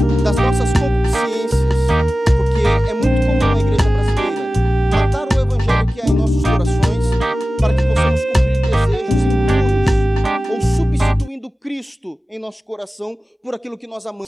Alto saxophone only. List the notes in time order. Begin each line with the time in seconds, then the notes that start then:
0.03 A#4
0.40 G4
1.15 A#4
1.52 A#4
3.04 C5
3.42 A#4
3.79 G#4
4.18 G4
6.47 F4
6.67 G4
6.85 A#4
7.62 C5
8.75 A#4
8.93 G4